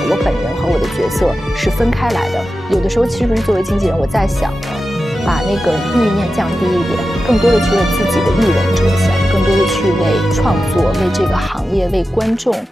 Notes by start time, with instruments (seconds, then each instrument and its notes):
Already playing: harp D3 D4 F#4 A4, viola section B4, violin section D5 D6
0.04 double bass section D2, cello section D3
0.18 cello section D3, violin section C#5 C#6
0.30 double bass section D2, cello section D3, violin section B4 B5
0.57 double bass section D2, cello section D3
0.70 violin section C#5 C#6
0.83 double bass section D2, cello section D3, viola section A4, violin section B4 B5
0.97 cello section D3
1.11 double bass section D2, cello section D3
1.23 cello section D3, violin section A4 A5
1.36 double bass section D2, cello section D3, violin section D5 D6
1.50 cello section D3
1.63 double bass section D2, cello section D3
1.72 harp F#2
1.76 cello section D3, harp C#4, violin section B4 B5
1.81 harp F#4
1.85 harp A#4
1.90 double bass section F#1, cello section F#2, timpani F#2, viola section A#4, violin section A#4 A#5
2.04 cello section F#2
2.18 double bass section F#1, cello section F#2
2.31 cello section F#2
2.45 double bass section F#1, cello section F#2, viola section G4
2.60 viola section F#4
2.72 double bass section F#1, cello section F#2, viola section A#4
3.00 double bass section F#1, cello section F#2
3.13 cello section F#2, viola section B4
3.27 double bass section F#1, cello section F#2, viola section C#5
3.41 cello section F#2
3.54 double bass section F#1, cello section F#2
3.68 cello section F#2, viola section D5
3.81 double bass section F#1, cello section F#2, viola section E5
3.90 harp C#3
3.94 cello section F#2, harp E4
3.99 harp F#4
4.04 harp A#4
4.08 cello section C#2, double bass section C#2, viola section C#5
4.36 violin section D#5 D#6
4.51 violin section C#5 C#6
4.62 double bass section C#2, cello section C#2, viola section A#4, violin section D#5 D#6
4.98 harp D#3
5.03 harp D#4, violin section E5 E6
5.07 harp F#4
5.12 double bass section D#2, cello section D#2, harp B4
5.16 viola section B4, violin section F#5 F#6
5.56 violin section G#5 G#6
5.68 double bass section D#2, cello section D#2, viola section D#5, violin section F#5 F#6
5.96 violin section D#5 D#6
6.03 harp E3
6.08 harp C#4
6.13 harp G#4
6.17 harp C#5
6.21 double bass section E1, cello section E2, viola section C#5
6.48 violin section C#5 C#6
6.63 violin section B4 B5
6.74 double bass section E1, cello section E2, violin section C#5 C#6
7.10 harp F2
7.15 harp D4, violin section D#5 D#6
7.19 harp G#4
7.24 double bass section F1, cello section F2, harp B4, viola section D5, violin section F6
7.29 violin section F5
7.67 violin section F#5 F#6
7.79 double bass section F1, cello section F2, violin section D5 D6
8.06 violin section B4 B5
8.14 harp F#2
8.19 harp C#4
8.24 harp E4
8.28 cello section F#2, harp A#4
8.32 double bass section F#1, timpani F#2, viola section A#4, violin section C#5 C#6
8.73 violin section D#5 D#6
8.86 viola section C#5, violin section E5 E6
9.12 violin section C#5 C#6
9.21 harp G#2
9.25 harp B3
9.30 harp D#4
9.34 harp B4
9.38 double bass section G#1, cello section G#2, viola section B4, violin section C#5 C#6
9.79 violin section B4 B5
9.93 violin section C#5 C#6
10.20 violin section B4 B5
10.29 harp F#2
10.33 harp B3
10.38 harp D#4
10.42 harp B4
10.47 double bass section F#1, cello section F#2, timpani F#2, violin section G#4 G#5, viola section D#5
11.04 violin section F#4 F#5
11.38 harp F#2
11.43 harp A#3